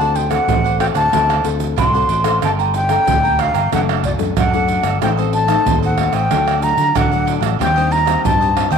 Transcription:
Already playing: fingered electric bass D2, nylon-string guitar D3, flute A5
0.00 nylon-string guitar C4 F#4 A4, cavaquinho C5 D5 F#5, pandeiro, shaker
0.15 flute G5, muted cavaquinho stroke, pandeiro
0.30 nylon-string guitar C4 F#4 A4, cavaquinho C5 D5 F#5, flute F#5, pandeiro, tamborim, shaker
0.48 fingered electric bass A1, nylon-string guitar A2, cavaquinho D4 C5 D5 F#5, pandeiro, shaker, surdo
0.64 cavaquinho C5 D5 F#5, pandeiro, shaker
0.79 nylon-string guitar C4 F#4 A4, flute G5, pandeiro, tamborim
0.94 fingered electric bass D2, cavaquinho C5 D5 F#5, flute A5, pandeiro, tamborim, shaker
1.12 fingered electric bass D2, nylon-string guitar D3 C4 F#4 A4, cavaquinho D4 C5 D5 F#5, pandeiro, tamborim, shaker, surdo
1.29 cavaquinho C5 D5 F#5, pandeiro, tamborim, shaker
1.44 fingered electric bass D2, nylon-string guitar C4 F#4 A4, muted cavaquinho stroke, pandeiro, shaker
1.60 pandeiro, shaker
1.76 fingered electric bass C2, nylon-string guitar A2, cavaquinho D4 C5 D5 F#5, flute C6, pandeiro, tamborim, shaker, surdo
1.94 nylon-string guitar C4 F#4 A4, cavaquinho C5 D5 F#5, pandeiro, shaker
2.08 fingered electric bass A1, cavaquinho D4 C5 D5 F#5, pandeiro
2.24 nylon-string guitar A#3 D4 A4, cavaquinho C5 D5 F#5, pandeiro, tamborim, shaker
2.42 fingered electric bass G1, nylon-string guitar G3, cavaquinho A4 D5 G5 A#5, flute A5, pandeiro, tamborim, shaker, surdo
2.59 cavaquinho D5 G5 A#5, pandeiro, shaker
2.74 flute G5, muted cavaquinho stroke, pandeiro, shaker
2.89 nylon-string guitar A#3 D4 A4, cavaquinho D5 G5 A#5, pandeiro, tamborim, shaker
3.07 fingered electric bass D2, nylon-string guitar D3, cavaquinho A4 D5 G5 A#5, pandeiro, shaker, surdo
3.23 nylon-string guitar A#3 D4, cavaquinho D5 G5 A#5, pandeiro, shaker
3.39 flute F5, pandeiro, tamborim
3.53 fingered electric bass G1, cavaquinho D5 G5 A#5, pandeiro, tamborim, shaker
3.72 fingered electric bass F#1, nylon-string guitar F#3 A3 D4 A4, cavaquinho D4 A4 D5 F#5, flute F#5, pandeiro, tamborim, shaker, surdo
3.89 cavaquinho A4 D5 F#5, pandeiro, tamborim, shaker
4.04 flute D5, muted cavaquinho stroke, pandeiro, surdo
4.18 fingered electric bass F#2, nylon-string guitar A3 D4 A4, pandeiro, shaker
4.37 fingered electric bass F#2, nylon-string guitar F#3, cavaquinho D4 A4 D5 F#5, flute F#5, pandeiro, tamborim, shaker, surdo
4.53 nylon-string guitar A3 D4 A4, cavaquinho A4 D5 F#5, pandeiro, shaker
4.68 cavaquinho D4 A4 D5 F#5, pandeiro, shaker
4.83 fingered electric bass G1, cavaquinho A4 D5 F#5, pandeiro, tamborim, shaker
5.01 fingered electric bass A1, nylon-string guitar A2 A3 C4 D#4, cavaquinho D#4 A4 C5 D#5, flute G5, pandeiro, tamborim, shaker, surdo
5.17 nylon-string guitar A3 C4 D#4, cavaquinho A4 C5 D#5, pandeiro, shaker
5.33 flute A5, muted cavaquinho stroke, pandeiro
5.48 nylon-string guitar A3 C4 D#4, cavaquinho A4 C5 D#5, pandeiro, tamborim, shaker
5.66 fingered electric bass D#2, nylon-string guitar A2, cavaquinho D#4 A4 C5 D#5, pandeiro, shaker, surdo
5.83 cavaquinho A4 C5 D#5, flute F#5, pandeiro, shaker
5.98 nylon-string guitar A3 C4 D#4, pandeiro, tamborim
6.13 fingered electric bass A1, cavaquinho A4 C5 D#5, flute G5, pandeiro, tamborim, shaker
6.31 fingered electric bass D2, nylon-string guitar D3 F#3 A3 D4, cavaquinho D4 A4 D5 F#5, pandeiro, tamborim, shaker, surdo
6.47 cavaquinho A4 D5 F#5, pandeiro, tamborim, shaker
6.62 nylon-string guitar F#3 A3 D4, flute A#5, muted cavaquinho stroke, pandeiro, shaker
6.77 fingered electric bass D3, pandeiro, shaker
6.95 nylon-string guitar A2, fingered electric bass D3, cavaquinho D4 A4 D5 F#5, flute F#5, pandeiro, tamborim, shaker, surdo
7.12 nylon-string guitar F#3 A3 D4, cavaquinho A4 D5 F#5, pandeiro, shaker
7.26 cavaquinho D4 A4 D5 F#5, pandeiro, shaker
7.41 fingered electric bass A1, cavaquinho A4 D5 F#5, pandeiro, tamborim, shaker
7.59 fingered electric bass D#2, nylon-string guitar D#3 G3 C4 D4, cavaquinho D4 G4 C5 D#5, flute G5, pandeiro, tamborim, shaker, surdo
7.76 nylon-string guitar G3 C4 D4, cavaquinho G4 C5 D#5, pandeiro, shaker
7.91 flute A#5, muted cavaquinho stroke, pandeiro
8.06 nylon-string guitar G3 C4 D4, cavaquinho G4 C5 D#5, pandeiro, tamborim, shaker
8.24 fingered electric bass G2, nylon-string guitar D#3, cavaquinho D4 G4 C5 D#5, flute A5, pandeiro, shaker, surdo
8.41 cavaquinho G4 C5 D#5, pandeiro, shaker
8.56 nylon-string guitar G3 C4 D4, pandeiro, tamborim
8.70 fingered electric bass D#2, cavaquinho G4 C5 D#5, flute G5, pandeiro, tamborim, shaker

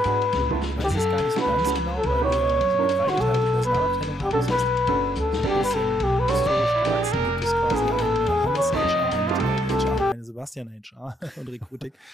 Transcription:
Already playing: trumpet B4
0.04 upright bass G#2, grand piano G#3 B3 D4 F#4, hi-hat pedal, ride
0.22 ride
0.33 upright bass C#2, kick, snare, ride
0.51 grand piano A3 B3 E4 F4, kick
0.61 snare, hi-hat pedal
0.79 snare
0.84 trumpet G4
0.90 upright bass F#2, kick, crash
0.97 trumpet A4
1.18 upright bass C#3, hi-hat pedal, ride
1.36 grand piano A3 C#4 E4 F#4, trumpet B4, snare, ride
1.46 upright bass C#2
1.57 snare
1.64 grand piano A3 C#4 E4 F#4, snare, ride
1.75 hi-hat pedal, ride
1.97 trumpet A4
2.03 upright bass C#2, trumpet B4, kick, ride
2.21 grand piano B3 D#4 E4 G4, trumpet C#5
2.32 hi-hat pedal, ride
2.49 ride
2.61 upright bass F#2, kick, ride
2.78 grand piano C#4 D4 E4 A#4
2.89 hi-hat pedal, ride
3.07 trumpet F#4, muted upright bass stroke, snare
3.17 upright bass B1, trumpet A4, kick, ride
3.34 ride
3.45 hi-hat pedal
3.63 trumpet B4, ride
3.74 upright bass F#1, kick, ride
4.03 hi-hat pedal, ride
4.20 trumpet G4, kick, ride
4.31 upright bass B1, grand piano C#4 D4 F#4 A4, trumpet A4, kick, ride
4.48 trumpet B4, snare, ride
4.59 hi-hat pedal
4.77 ride
4.87 upright bass F#1, grand piano C#4 D4 F#4 A4, kick, ride
5.15 upright bass D2, hi-hat pedal
5.19 trumpet A4
5.33 snare
5.43 upright bass G1, grand piano G3 B3 D4 F#4 A4, kick, crash
5.48 trumpet G4
5.64 trumpet B4
5.71 trumpet A4, hi-hat pedal, ride
6.00 upright bass B1, trumpet G4, kick, ride
6.19 trumpet B4
6.28 grand piano G3 B3 D4 F#4 A4, trumpet C#5, snare, hi-hat pedal, ride
6.46 trumpet D5, muted upright bass stroke, kick, crash
6.56 upright bass A#1
6.75 trumpet E4
6.84 grand piano F3 A#3 D4 E4 G#4, trumpet G4, hi-hat pedal, ride
7.03 trumpet G#4
7.12 upright bass F1, trumpet A#4, kick, ride
7.42 trumpet A#4, hi-hat pedal, ride
7.70 upright bass A1, grand piano A3 B3 C#4 E4 G#4, kick, ride
7.75 trumpet G#4
7.88 ride
7.92 trumpet B4
7.99 trumpet A4, hi-hat pedal, ride
8.16 ride
8.26 upright bass E2, trumpet G#4, kick, ride
8.44 trumpet B4, kick
8.55 trumpet C#5, hi-hat pedal, ride
8.73 grand piano A3 C4 D#4 F4 A4, trumpet D#5, kick, crash
8.83 upright bass F2
9.02 trumpet C4
9.11 upright bass F#2, trumpet D#4, hi-hat pedal, ride
9.29 grand piano A3 C4 D#4 F4 G4, trumpet F4, ride
9.39 upright bass C2, trumpet A4, kick, ride
9.57 ride
9.69 grand piano A3 C4 D#4 F4 G4, trumpet A4, hi-hat pedal, ride
9.86 ride
9.97 upright bass G1, trumpet G4, kick, ride

